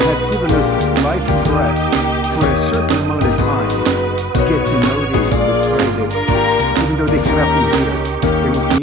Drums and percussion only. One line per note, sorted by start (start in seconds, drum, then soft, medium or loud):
0.01 snare loud
0.01 clap loud
0.01 closed hi-hat medium
0.01 tambourine loud
0.32 closed hi-hat medium
0.32 tambourine soft
0.49 kick loud
0.49 closed hi-hat loud
0.49 tambourine medium
0.80 closed hi-hat medium
0.80 tambourine medium
0.97 snare loud
0.97 clap loud
0.97 closed hi-hat medium
0.97 tambourine medium
1.28 kick medium
1.28 closed hi-hat medium
1.28 tambourine medium
1.37 snare soft
1.45 kick loud
1.45 closed hi-hat medium
1.45 tambourine medium
1.76 closed hi-hat medium
1.76 tambourine medium
1.93 snare loud
1.93 clap medium
1.93 closed hi-hat medium
1.93 tambourine medium
2.24 closed hi-hat medium
2.24 tambourine soft
2.32 snare soft
2.41 kick loud
2.41 closed hi-hat loud
2.41 tambourine medium
2.73 closed hi-hat medium
2.73 tambourine medium
2.90 snare loud
2.90 clap medium
2.90 closed hi-hat medium
2.90 tambourine medium
3.21 kick loud
3.21 closed hi-hat medium
3.21 tambourine medium
3.30 snare soft
3.38 kick loud
3.38 closed hi-hat medium
3.38 tambourine medium
3.69 closed hi-hat medium
3.69 tambourine medium
3.86 snare loud
3.86 clap medium
3.86 closed hi-hat medium
3.86 tambourine medium
4.18 closed hi-hat medium
4.18 tambourine medium
4.35 kick loud
4.35 closed hi-hat loud
4.35 tambourine medium
4.66 closed hi-hat medium
4.66 tambourine medium
4.83 snare loud
4.83 clap medium
4.83 closed hi-hat medium
4.83 tambourine medium
5.14 kick medium
5.14 closed hi-hat medium
5.14 tambourine medium
5.23 snare soft
5.31 kick loud
5.31 closed hi-hat medium
5.31 tambourine medium
5.63 closed hi-hat medium
5.63 tambourine medium
5.79 snare loud
5.79 clap loud
5.79 closed hi-hat medium
5.79 tambourine medium
6.11 closed hi-hat medium
6.11 tambourine medium
6.28 kick loud
6.28 closed hi-hat loud
6.28 tambourine medium
6.60 closed hi-hat medium
6.60 tambourine medium
6.76 snare loud
6.76 clap medium
6.76 closed hi-hat medium
6.76 tambourine medium
7.08 kick medium
7.08 closed hi-hat medium
7.08 tambourine medium
7.17 snare soft
7.25 kick loud
7.25 closed hi-hat medium
7.25 tambourine medium
7.57 closed hi-hat medium
7.57 tambourine medium
7.73 snare loud
7.73 clap medium
7.73 closed hi-hat medium
7.73 tambourine loud
8.05 closed hi-hat medium
8.05 tambourine soft
8.22 kick loud
8.22 closed hi-hat loud
8.22 tambourine medium
8.54 closed hi-hat medium
8.54 tambourine medium
8.71 snare loud
8.71 clap medium
8.71 closed hi-hat medium
8.71 tambourine medium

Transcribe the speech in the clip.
have given us life and breath for a certain amount of time to get to know thee. And we pray that even though they cannot be here, they will be